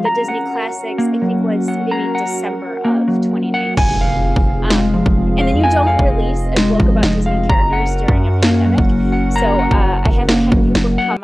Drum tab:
CC |----------------|----------------|x---------------|----------------|
SD |----------------|----------------|--------o-------|--------o---o---|
BD |----------------|----------------|o----o-----o----|---o------o-----|

CC |----------------|----------------|
SD |--------o-------|--------o---o---|
BD |o----o-----o----|---o--o---o-----|